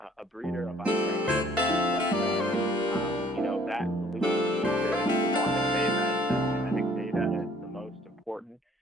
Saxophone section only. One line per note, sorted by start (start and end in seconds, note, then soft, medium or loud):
0.86 1.24 G3 medium
0.86 1.24 C4 medium
0.86 1.24 D4 medium
0.86 1.24 A4 medium
1.27 1.40 A3 medium
1.27 1.40 E4 medium
1.27 1.40 F4 medium
1.27 1.40 C5 medium
1.57 1.94 C4 medium
1.57 1.94 A4 medium
1.57 1.94 E5 medium
1.57 1.94 F5 medium
1.98 2.11 C4 medium
1.98 2.11 F4 medium
1.98 2.11 A4 medium
1.98 2.11 E5 medium
2.12 2.39 A#3 medium
2.12 2.39 F4 medium
2.12 2.39 G4 medium
2.12 2.39 D5 medium
2.39 2.53 A3 medium
2.39 2.53 D4 medium
2.39 2.53 F4 medium
2.39 2.53 C5 medium
2.53 3.37 G3 medium
2.53 3.37 D4 medium
2.53 2.95 F4 medium
2.53 3.37 A#4 medium
4.22 4.60 G3 medium
4.22 4.60 C4 medium
4.22 4.60 D4 medium
4.22 4.60 A4 medium
4.63 4.90 A3 medium
4.63 4.90 D4 medium
4.63 4.90 G4 medium
4.63 4.90 C5 medium
4.92 5.05 D4 medium
4.92 5.05 A4 medium
4.92 5.05 C5 medium
4.92 5.05 F5 medium
5.07 5.31 C4 medium
5.07 5.31 F4 medium
5.07 5.31 A4 medium
5.07 5.31 E5 medium
5.33 6.68 D4 medium
5.33 6.68 A4 medium
5.33 6.69 C5 medium
5.33 6.68 F5 loud